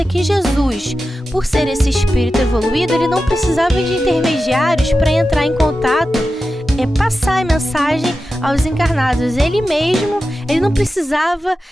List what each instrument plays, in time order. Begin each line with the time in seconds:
0.05 analog synth bass F#2
0.18 tine electric piano D#4, closed hi-hat
0.45 analog synth bass A1, tine electric piano C#4, snare, closed hi-hat
0.72 tine electric piano D#4, snare, closed hi-hat
0.86 analog synth bass B2
0.99 snare, closed hi-hat
1.26 closed hi-hat
1.53 analog synth bass B2, tine electric piano C#4, hollow-body jazz guitar A4, kick, closed hi-hat
1.80 analog synth bass B1, kick, closed hi-hat
1.94 analog synth bass F#2, hollow-body jazz guitar G#4
2.07 tine electric piano D#4, hollow-body jazz guitar F#4, closed hi-hat
2.34 analog synth bass A1, tine electric piano F#4, hollow-body jazz guitar G#4, snare, closed hi-hat
2.62 tine electric piano D#4, hollow-body jazz guitar A4, closed hi-hat
2.75 analog synth bass B2
2.88 tine electric piano B3, hollow-body jazz guitar B4, closed hi-hat
3.16 hollow-body jazz guitar C#5, closed hi-hat
3.31 hollow-body jazz guitar A4
3.43 analog synth bass B2, tine electric piano F#4, kick, closed hi-hat
3.70 analog synth bass B2, tine electric piano B3, analog synth lead B4, kick, crash
3.97 tine electric piano C#4, closed hi-hat
4.11 analog synth bass B2
4.24 analog synth lead D#5, snare, closed hi-hat
4.51 analog synth bass B2, tine electric piano B3, closed hi-hat
4.78 tine electric piano D#4, analog synth lead C#5, kick, closed hi-hat
4.92 analog synth bass A2
5.06 kick, closed hi-hat
5.32 analog synth bass B2, tine electric piano D#4, analog synth lead B4, kick, closed hi-hat
5.59 analog synth bass B2, tine electric piano F#4, analog synth lead A4, kick, closed hi-hat
5.87 snare, closed hi-hat
6.01 analog synth bass B2
6.14 tine electric piano D#4, snare, closed hi-hat
6.41 analog synth bass B2, closed hi-hat
6.69 tine electric piano C#4, kick, snare, closed hi-hat
6.82 analog synth bass A2
6.96 kick, closed hi-hat
7.23 analog synth bass B2, tine electric piano B3, kick, closed hi-hat
7.50 analog synth bass B2, tine electric piano B3, kick, closed hi-hat
7.77 tine electric piano C#4, closed hi-hat
7.91 analog synth bass B2
8.04 snare, closed hi-hat
8.31 analog synth bass B2, tine electric piano B3, closed hi-hat
8.58 tine electric piano D#4, kick, snare, closed hi-hat
8.72 analog synth bass A2
8.86 kick, closed hi-hat
9.13 analog synth bass B2, tine electric piano D#4, kick, closed hi-hat
9.40 analog synth bass B2, tine electric piano F#4, kick, closed hi-hat
9.67 closed hi-hat
9.81 analog synth bass B2
9.94 tine electric piano D#4, snare, closed hi-hat
10.21 analog synth bass B2, closed hi-hat
10.49 tine electric piano C#4, closed hi-hat
10.62 analog synth bass A2
10.76 closed hi-hat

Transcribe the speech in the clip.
é que Jesus, por ser esse espírito evoluído, ele não precisava de intermediários para entrar em contato é, passar a mensagem aos encarnados. Ele mesmo, ele não precisava,